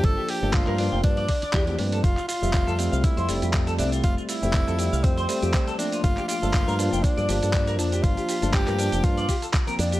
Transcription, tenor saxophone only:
X:1
M:4/4
L:1/8
Q:"Swing 16ths" 1/4=120
K:F
V:1 name="Tenor saxophone"
A G F2 D3 D | F F3 E2 z D | F E3 C3 D | F F3 D3 D |
F2 G2 F2 z D |]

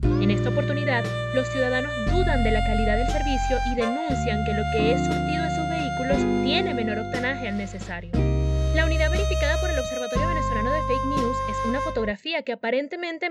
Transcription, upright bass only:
X:1
M:4/4
L:1/8
Q:"Swing" 1/4=59
K:Cm
V:1 name="Upright bass" clef=bass
B,,,4 F,,,3 z | D,,4 G,,,4 | C,,3 z G,,,4 |]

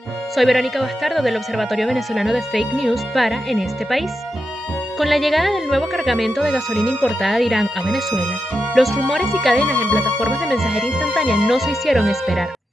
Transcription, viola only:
X:1
M:3/4
L:1/8
Q:1/4=87
K:Bbm
V:1 name="Viola"
B B B B B B | B B B B B B | G G G G G G | B B B B B B |
[K:Bbdor] B B B B B B | B B B B B B |]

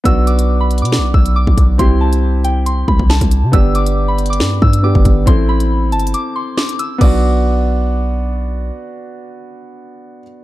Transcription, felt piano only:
X:1
M:4/4
L:1/8
Q:1/4=138
K:Bphr
V:1 name="Felt piano"
[B,DF]8 | [CEG]8 | [B,DG]6 [B,DG]2 | [CEA]8 |
[B,DF]8- | [B,DF]8 |]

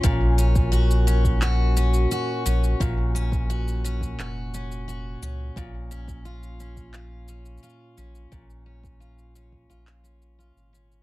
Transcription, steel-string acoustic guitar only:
X:1
M:4/4
L:1/8
Q:1/4=87
K:Bbm
V:1 name="Steel-string acoustic guitar"
B,, D G D G D G D | B,, D G D G D G D | B,, D F D F D F D | B,, D F D F D F D |]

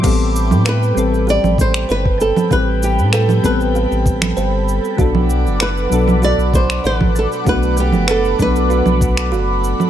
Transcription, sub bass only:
X:1
M:4/4
L:1/16
Q:1/4=97
K:Ador
V:1 name="Sub bass" clef=bass
A,,,3 A,,3 A,,,3 A,,,3 G,,,3 z | A,,,3 A,,3 A,,,3 A,,,3 G,,,3 z | B,,,3 F,,,3 B,,,3 B,,,3 A,,,3 z | B,,,3 F,,,3 B,,,3 B,,,3 F,,,3 z |]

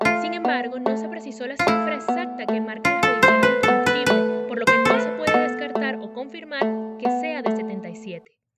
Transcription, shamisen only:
X:1
M:2/4
L:1/8
Q:1/4=73
K:none
V:1 name="Shamisen"
A, B, A,2 | A, B, A,2 | A, B, A,2 | A, B, A,2 |
A, B, A,2 |]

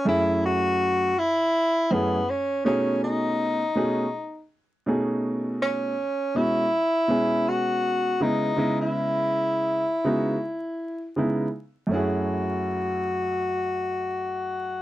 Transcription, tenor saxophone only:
X:1
M:4/4
L:1/16
Q:"Swing 16ths" 1/4=81
K:F#dor
V:1 name="Tenor saxophone"
E2 F4 E4 B,2 C2 C2 | D8 z6 C2- | C2 E6 F4 D3 E- | E12 z4 |
F16 |]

